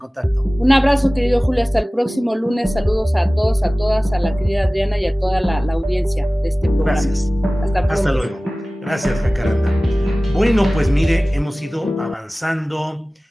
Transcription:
0.23 G1 G4, kick, open hi-hat
0.45 F4, snare
0.63 open hi-hat
1.03 D5, snare, open hi-hat
1.25 G4
1.43 D5, kick, open hi-hat
1.83 G4, open hi-hat
2.05 F4, snare
2.23 open hi-hat
2.46 snare
2.63 D1 D5, snare, open hi-hat
2.85 G4, kick
3.03 D2 D5, open hi-hat
3.25 snare
3.43 G1 G4, kick, open hi-hat
3.65 F4, snare
3.83 open hi-hat
4.05 snare
4.23 D5, snare, open hi-hat
4.45 G4, kick
4.63 D5, kick, open hi-hat
5.04 G1 G4, open hi-hat
5.25 F4, closed hi-hat
5.43 G1, snare, open hi-hat
5.83 G1 D5, open hi-hat
6.05 G4
6.23 D5, open hi-hat
6.62 G1 E3 G3 A#3 G4, kick, open hi-hat, shaker
6.67 D4
6.85 E4, snare
7.04 open hi-hat, triangle, shaker
7.27 shaker
7.43 D5, snare, open hi-hat, shaker
7.65 G4, triangle
7.83 D5, kick, open hi-hat, shaker
8.06 shaker
8.23 G4, open hi-hat, shaker
8.45 E4, snare
8.64 open hi-hat, shaker
8.86 snare, shaker
9.03 D1 D5, snare, open hi-hat, shaker
9.25 G4, kick
9.43 D2 E3 G3 A#3 G4 D5, open hi-hat, shaker
9.66 snare, shaker
9.82 G1 E3 G3 A#3 G4, kick, open hi-hat, shaker
9.87 G4
10.05 E4, snare
10.24 open hi-hat, triangle, shaker
10.45 snare, shaker
10.63 D5, snare, open hi-hat, shaker
10.84 G4, kick
11.03 D5, kick, open hi-hat, shaker
11.26 shaker
11.83 E3 G3 A#3
11.87 E4

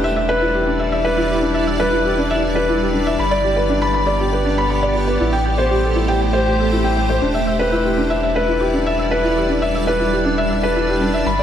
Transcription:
Already playing: E1 G3 D4 E4 G4 B4 D5 E5
0.04 E5
0.16 E5
0.29 B4
0.41 E4
0.54 G4
0.67 D4
0.79 E5
0.92 E5
1.05 B4
1.17 E4
1.29 G4
1.42 D4
1.54 E5
1.67 E5
1.80 B4
1.92 E4
2.05 G4
2.18 D4
2.31 E5
2.43 E5
2.55 B4
2.69 E4
2.81 G4
2.93 D4
3.07 E5
3.19 G1 B3 G4 B5
3.31 D5
3.44 G4
3.56 B4
3.69 D4
3.82 B5
3.94 B5
4.07 D5
4.20 G4
4.33 B4
4.45 D4
4.58 B5
4.70 B5
4.83 D5
4.95 G4
5.08 B4
5.20 A1 A3 E4 C5
5.33 G5
5.45 G5
5.58 C5
5.71 G4
5.83 A4
5.96 E4
6.08 G5
6.21 G5
6.33 C5
6.46 G4
6.59 A4
6.72 E4
6.84 G5
6.97 G5
7.10 C5
7.22 E1 G3 D4 E4 D5
7.34 E5
7.47 E5
7.59 B4
7.72 E4
7.85 G4
7.98 D4
8.10 E5
8.23 E5
8.36 B4
8.48 E4
8.61 G4
8.74 D4
8.86 E5
8.99 E5
9.11 B4
9.24 D4 E4
9.37 G4
9.49 D4
9.62 E5
9.75 E5
9.87 B4
10.00 E4
10.13 G4
10.25 D4
10.38 E5
10.51 E5
10.63 B4
10.76 E4
10.89 G4
11.01 D4
11.14 E5
11.26 G1 B5
11.39 D5

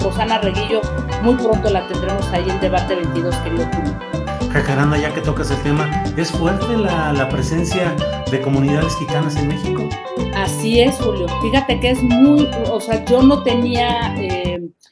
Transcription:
Already playing: D4 F#4
0.00 A1 C4 A4 B4, shekere
0.15 B4, high conga
0.28 A4, low agogo, shekere
0.42 A1 D4, high conga, shekere
0.55 A4, low agogo, shekere
0.69 D4 C5
0.83 D2, low conga, shekere
0.98 C4, shekere
1.09 C2 B4, low agogo, shekere
1.23 A4, shekere
1.38 B3 F#4, shekere
1.53 C2, high conga, low conga, low agogo, shekere
1.65 C4, shekere
1.80 A4
1.93 B1 D4 C5, low conga, shekere
2.08 D5, low agogo
2.19 C4 E4 A4 C5, shekere
2.23 C2
2.35 B4, high conga
2.49 A4, low agogo, shekere
2.61 A1 D4, high conga, shekere
2.76 A4, low agogo, shekere
2.88 D4 C5
3.04 C3, low conga
3.15 C4, shekere
3.32 A1 B4, low agogo, shekere
3.45 A4
3.57 B3 G4, shekere
3.72 A1, high conga, low conga, low agogo, shekere
3.85 D4, shekere
4.01 B4
4.13 D2 E4 C5, low conga, shekere
4.27 D5, low agogo
4.40 G1 B3 G4 A4, shekere
4.55 B4, high conga, shekere
4.68 A4, low agogo, shekere
4.82 D2 D4, high conga
4.95 A4, low agogo, shekere
5.10 D4 C5, shekere
5.24 G1, low conga, shekere
5.36 C4, shekere
5.50 E1 B4, low agogo, shekere
5.65 A4, shekere
5.77 G4, muted nylon-string guitar stroke, shekere
5.92 E1, high conga, low agogo, shekere
6.05 D4, shekere
6.20 A4, shekere
6.33 C2 E4 C5, high conga, low conga, shekere
6.47 D5, low agogo, shekere
6.60 D2 C4 A4 D5, shekere
6.75 C5, shekere
6.89 B4 C5, low agogo, shekere
7.03 D4, shekere
7.15 A4, low agogo, shekere
7.30 D2 D4 B4, high conga
7.43 low conga, shekere
7.57 D2 C4 A4, shekere
7.70 E5, low agogo, shekere
7.84 D3 C5, shekere
7.98 D2 C5 D5, high conga, shekere
8.13 low agogo
8.26 C4 B4, shekere
8.41 A4, shekere
8.53 D4, low conga, shekere
8.67 C5, high conga, low agogo
8.81 A1 C4 C5 D5, shekere
8.96 C5, shekere
9.08 D3 B4, low agogo, shekere
9.22 D4, shekere
9.36 A1 A4, low agogo, shekere
9.50 D4 B4, high conga
9.64 D3 F#4, low conga, shekere
9.77 C4 A4, shekere
9.91 F#4, low agogo, shekere
10.05 C5, shekere
10.17 C2 B3 A4 C5, high conga, shekere
10.33 low agogo
10.45 D3 C4 B4, shekere
10.59 A4, shekere
10.72 D2 D4, low conga, shekere
10.87 C5, high conga, low agogo
10.99 C2 C4 B4 D5, shekere
11.15 C5, shekere
11.28 B4 C5, low agogo, shekere
11.41 D4, shekere
11.55 muted clean electric guitar stroke, low agogo, shekere
11.70 C2 D4 B4, high conga
11.83 low conga
11.96 C2 C4 A4, shekere
12.10 E5, low agogo, shekere
12.24 C3 C5, shekere
12.37 C2 B3 C5 D5, high conga, shekere
12.52 low agogo
12.65 C4 B4, shekere
12.80 A4, shekere
12.92 D4, low conga, shekere
13.07 B4, high conga, low agogo
13.19 G1 B3 C5 D5, shekere
13.34 C5, high conga, shekere
13.48 G2 B4, low agogo, shekere
13.62 D4, shekere
13.75 D2 A4, low agogo, shekere
13.88 D4 B4, high conga, shekere
14.02 G2, low conga, shekere
14.06 G4
14.16 C4 A4, shekere
14.30 G4, low agogo, shekere
14.44 B4, high conga, low conga, shekere

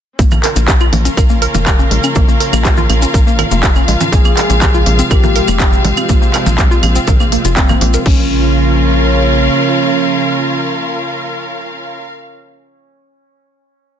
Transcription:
0.19 A#1 C#3 F3 A#3 C#4 F4, kick, closed hi-hat, maracas
0.31 A#3, low conga, claves, maracas
0.37 F4 A#4
0.44 A#4, clap, open hi-hat
0.56 A#1 A#3, closed hi-hat, maracas
0.68 G4, kick, clap, closed hi-hat, maracas
0.80 F4, claves, maracas
0.93 A#1 A#3, open hi-hat, low conga
1.05 C#4 F5, closed hi-hat, maracas
1.17 A#1 A#4, kick, closed hi-hat, claves, maracas
1.29 A#3, maracas
1.42 A#4, open hi-hat
1.55 F1 A#3, closed hi-hat, low conga, maracas
1.67 G4, kick, clap, closed hi-hat, claves, maracas
1.79 C#4, maracas
1.91 A#1 G#3, open hi-hat
2.04 C#4, closed hi-hat, claves, maracas
2.15 A#1 A#3, kick, closed hi-hat, low conga, maracas
2.28 A#3, maracas
2.40 A#4, open hi-hat
2.53 A#1 A#3, closed hi-hat, claves, maracas
2.65 G4, kick, clap, closed hi-hat, maracas
2.77 F4, low conga, maracas
2.90 A#1 A#3, open hi-hat, claves
3.02 C#4, closed hi-hat, maracas
3.14 A#1 A#4, kick, closed hi-hat, maracas
3.27 A#3, maracas
3.39 A#4, open hi-hat, low conga, claves
3.51 F1 A#3, closed hi-hat, maracas
3.63 G4, kick, clap, closed hi-hat, maracas
3.75 C#4, claves, maracas
3.88 A#1 G#3, open hi-hat
4.00 C#4, closed hi-hat, low conga, maracas
4.12 A#1 C3 G#3 A#3 C4 G#4, kick, closed hi-hat, maracas
4.25 A#3, claves, maracas
4.35 G#3 A#4, clap, open hi-hat
4.50 A#1 A#3, closed hi-hat, maracas
4.61 G4, kick, clap, closed hi-hat, low conga, claves, maracas
4.74 F4, maracas
4.86 A#1 A#3, open hi-hat
4.99 C4, closed hi-hat, maracas
5.11 A#1 G4 A#4, kick, closed hi-hat, claves, maracas
5.23 A#3, low conga, maracas
5.36 A#4, open hi-hat
5.48 F1 A#3, closed hi-hat, claves, maracas
5.60 G4, kick, clap, closed hi-hat, maracas
5.73 C4, maracas
5.85 A#1 G#3, open hi-hat, low conga
5.97 C4, closed hi-hat, claves, maracas
6.09 A#1 A#3, kick, closed hi-hat, maracas
6.22 A#3, maracas
6.34 A#4, clap, open hi-hat, claves
6.46 A#1 A#3, closed hi-hat, low conga, maracas
6.58 G4, kick, clap, closed hi-hat, maracas
6.71 F4, maracas
6.83 A#1 A#3, open hi-hat, claves
6.95 C4, closed hi-hat, maracas
7.07 A#1 A#4, kick, closed hi-hat, low conga, maracas
7.20 A#3, claves, maracas
7.32 A#3, open hi-hat
7.45 F1 F4, closed hi-hat, maracas
7.57 C4 A#4, kick, clap, closed hi-hat, maracas
7.69 A#3, low conga, claves, maracas
7.81 A#1 A#3, open hi-hat
7.93 A#4, closed hi-hat, maracas
8.06 A#1 C#3 F3 A#3 C#4 F4, kick, crash
8.13 F4
8.21 A#4
8.28 F5

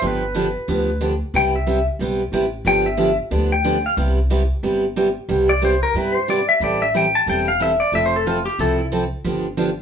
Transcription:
0.01 G1 D3 F3 B3 D4 G4
0.07 B4
0.35 D3 F3 B3 D4 G4
0.68 D2 D3 F3 B3 D4 G4
1.01 D3 F3 B3 D4 G4
1.34 C2 C3 G3 B3 E4 G4 G5
1.56 E5
1.67 C3 G3 B3 E4 G4
1.99 B1 C3 G3 B3 E4 G4
2.32 A1 C3 G3 B3 E4 G4
2.65 G1 D3 F3 B3 D4 G4 G5
2.86 E5
2.97 D3 F3 B3 D4 G4
3.31 D2 D3 F3 B3 D4 G4
3.52 G5
3.64 D3 F3 B3 D4 G4
3.86 F5
3.97 C2 C3 G3 B3 E4 G4
4.30 C3 G3 B3 E4 G4
4.63 G1 C3 G3 B3 E4 G4
4.96 C3 G3 B3 E4 G4
5.29 C2 C3 G3 B3 E4 G4
5.49 D5
5.62 C3 G3 B3 E4 G4 C5
5.83 A#4
5.94 G2 C3 G3 B3 E4 G4 B4
6.16 C5
6.28 C3 G3 B3 E4 G4 D5
6.49 E5
6.60 A1 E3 G3 C4 E4 A4 D5
6.82 E5
6.94 E3 G3 C4 E4 A4 G5
7.15 A5
7.26 E1 E3 G3 C4 E4 A4 G5
7.48 F5
7.60 E3 G3 C4 E4 A4 E5
7.80 D5
7.92 F1 F3 C4 E4 A4 E5
8.06 C5
8.16 A4
8.27 F3 C4 E4 F4 A4
8.46 G4
8.59 C2 F3 C4 E4 A4
8.78 E4
8.92 F3 C4 E4 A4
9.24 G1 D3 F3 B3 D4 G4
9.57 D3 F3 B3 D4 G4

